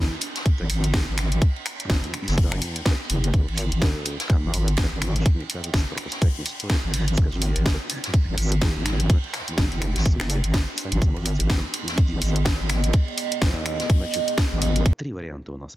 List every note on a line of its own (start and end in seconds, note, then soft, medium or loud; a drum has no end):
0.21 open hi-hat loud
0.21 ride medium
0.35 snare soft
0.35 closed hi-hat medium
0.46 kick loud
0.46 closed hi-hat medium
0.46 ride medium
0.60 0.68 G#1 medium
0.70 1.06 G#1 loud
0.70 open hi-hat loud
0.70 ride medium
0.84 closed hi-hat soft
0.94 kick loud
0.94 snare loud
0.94 closed hi-hat medium
0.94 ride medium
1.08 1.40 G#1 medium
1.18 finger snap medium
1.18 snare soft
1.18 open hi-hat medium
1.18 ride medium
1.32 closed hi-hat soft
1.42 kick loud
1.42 closed hi-hat medium
1.42 ride medium
1.56 ride soft
1.66 finger snap medium
1.66 open hi-hat loud
1.66 ride medium
1.80 closed hi-hat soft
1.90 2.02 G#1 loud
1.90 kick loud
1.90 snare loud
1.90 closed hi-hat medium
1.90 ride medium
2.04 closed hi-hat soft
2.14 finger snap medium
2.14 open hi-hat medium
2.14 ride medium
2.28 2.60 F#1 loud
2.28 snare soft
2.28 closed hi-hat soft
2.38 kick loud
2.38 closed hi-hat medium
2.38 open hi-hat medium
2.52 finger snap medium
2.62 open hi-hat loud
2.62 ride medium
2.76 closed hi-hat soft
2.85 kick loud
2.85 snare loud
2.85 closed hi-hat medium
2.85 ride medium
3.10 3.32 F#1 medium
3.10 open hi-hat medium
3.10 ride medium
3.24 closed hi-hat soft
3.24 ride soft
3.34 3.46 G#1 loud
3.34 kick loud
3.34 closed hi-hat medium
3.34 ride medium
3.48 3.70 G#1 medium
3.48 ride soft
3.57 open hi-hat loud
3.57 ride medium
3.72 3.94 G#1 medium
3.72 closed hi-hat medium
3.81 kick loud
3.81 snare loud
3.81 closed hi-hat medium
3.81 ride medium
4.05 open hi-hat medium
4.05 ride medium
4.20 snare soft
4.20 closed hi-hat soft
4.30 kick loud
4.30 closed hi-hat medium
4.30 ride medium
4.44 4.52 G#1 loud
4.54 4.90 G#1 loud
4.54 open hi-hat loud
4.54 ride medium
4.68 closed hi-hat soft
4.77 kick loud
4.77 snare loud
4.77 closed hi-hat medium
4.77 ride medium
4.92 5.24 G#1 medium
5.01 finger snap medium
5.01 snare soft
5.01 open hi-hat medium
5.01 ride medium
5.16 closed hi-hat medium
5.26 kick loud
5.26 closed hi-hat medium
5.26 ride medium
5.40 ride soft
5.50 open hi-hat loud
5.50 ride medium
5.64 closed hi-hat soft
5.74 5.86 G#1 medium
5.74 kick loud
5.74 snare loud
5.74 closed hi-hat medium
5.74 ride medium
5.97 finger snap medium
5.97 open hi-hat medium
5.97 ride medium
6.12 snare soft
6.12 closed hi-hat soft
6.22 kick loud
6.22 closed hi-hat medium
6.22 open hi-hat medium
6.46 open hi-hat loud
6.46 ride medium
6.60 closed hi-hat medium
6.70 kick loud
6.70 snare loud
6.70 closed hi-hat medium
6.70 ride medium
6.84 7.16 G#1 medium
6.94 open hi-hat medium
6.94 ride medium
7.08 closed hi-hat medium
7.08 ride soft
7.17 7.30 G#1 loud
7.17 kick loud
7.17 closed hi-hat medium
7.17 ride medium
7.32 7.54 G#1 medium
7.32 ride soft
7.42 open hi-hat loud
7.42 ride medium
7.56 7.78 G#1 loud
7.56 closed hi-hat medium
7.65 kick loud
7.65 snare loud
7.65 closed hi-hat medium
7.65 ride medium
7.90 open hi-hat medium
7.90 ride medium
8.04 snare soft
8.04 closed hi-hat medium
8.14 kick loud
8.14 closed hi-hat medium
8.14 ride medium
8.28 8.36 G#1 loud
8.37 8.74 G#1 loud
8.37 open hi-hat medium
8.37 ride medium
8.52 closed hi-hat medium
8.61 kick loud
8.61 snare loud
8.61 closed hi-hat medium
8.61 ride medium
8.76 9.08 G#1 medium
8.86 finger snap medium
8.86 snare soft
8.86 open hi-hat medium
8.86 ride medium
9.00 closed hi-hat medium
9.10 kick loud
9.10 closed hi-hat medium
9.10 ride medium
9.24 ride soft
9.33 finger snap medium
9.33 snare loud
9.33 open hi-hat loud
9.33 ride medium
9.48 closed hi-hat medium
9.58 9.70 G#1 loud
9.58 kick loud
9.58 snare loud
9.58 closed hi-hat medium
9.58 ride medium
9.72 9.94 F#1 medium
9.72 closed hi-hat soft
9.82 finger snap medium
9.82 open hi-hat medium
9.82 ride medium
9.96 10.18 G#1 medium
9.96 snare soft
9.96 closed hi-hat medium
10.05 kick loud
10.05 closed hi-hat medium
10.05 ride medium
10.20 10.42 F#1 medium
10.20 finger snap medium
10.20 snare soft
10.30 open hi-hat medium
10.30 ride medium
10.44 10.66 G#1 loud
10.44 closed hi-hat medium
10.54 kick loud
10.54 snare loud
10.54 closed hi-hat medium
10.54 ride medium
10.78 open hi-hat medium
10.78 ride medium
10.92 11.00 G#1 medium
10.92 closed hi-hat medium
10.92 ride soft
11.02 11.14 G#1 loud
11.02 14.93 B3 medium
11.02 14.93 G#4 medium
11.02 14.93 D#5 medium
11.02 kick loud
11.02 closed hi-hat medium
11.02 ride medium
11.16 11.38 G#1 medium
11.16 ride soft
11.25 open hi-hat loud
11.25 ride medium
11.40 11.62 G#1 medium
11.40 closed hi-hat medium
11.49 kick loud
11.49 snare loud
11.49 closed hi-hat medium
11.49 ride medium
11.74 open hi-hat medium
11.74 ride medium
11.88 snare soft
11.88 closed hi-hat medium
11.98 kick loud
11.98 closed hi-hat medium
11.98 ride medium
12.12 12.20 G#1 medium
12.22 12.58 G#1 medium
12.22 open hi-hat loud
12.22 ride medium
12.36 closed hi-hat medium
12.45 kick loud
12.45 snare loud
12.45 closed hi-hat medium
12.45 ride medium
12.60 12.92 G#1 medium
12.69 finger snap medium
12.69 snare soft
12.69 open hi-hat medium
12.69 ride medium
12.84 closed hi-hat medium
12.93 kick loud
12.93 closed hi-hat medium
12.93 ride medium
13.08 ride soft
13.18 open hi-hat loud
13.18 ride medium
13.32 closed hi-hat medium
13.42 13.54 G#1 loud
13.42 kick loud
13.42 snare loud
13.42 closed hi-hat medium
13.42 ride medium
13.66 finger snap medium
13.66 open hi-hat loud
13.66 ride medium
13.80 snare soft
13.80 closed hi-hat medium
13.89 kick loud
13.89 closed hi-hat medium
13.89 open hi-hat medium
14.14 open hi-hat loud
14.14 ride medium
14.28 closed hi-hat medium
14.37 kick loud
14.37 snare loud
14.37 closed hi-hat medium
14.37 ride medium
14.52 14.84 G#1 medium
14.62 open hi-hat medium
14.62 ride medium
14.76 closed hi-hat medium
14.76 ride soft
14.86 14.93 G#1 loud
14.86 kick loud
14.86 closed hi-hat medium
14.86 ride medium